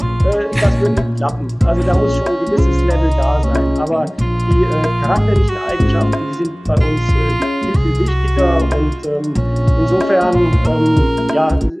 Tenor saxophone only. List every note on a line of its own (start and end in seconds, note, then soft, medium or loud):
0.02 0.36 F4 medium
0.34 1.30 C#4 medium
1.62 2.59 C#4 loud
2.58 2.92 F4 loud
2.90 3.45 D#4 loud
3.44 3.87 C#4 medium
4.21 5.19 F4 loud
5.17 5.50 G#4 loud
5.49 6.04 F#4 loud
6.02 6.46 F4 medium
6.81 7.77 F4 loud
7.76 8.09 G#4 loud
8.08 8.63 F#4 loud
8.62 9.04 F4 medium
9.38 10.36 C#4 loud
10.35 10.68 F4 medium
10.66 11.62 A#4 loud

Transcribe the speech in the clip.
äh, das wird nicht klappen. Also da muss schon ein gewisses Level da sein. Aber mhm. die äh, charakterlichen Eigenschaften, die sind bei uns äh, viel, viel wichtiger und ähm, insofern ähm, ja,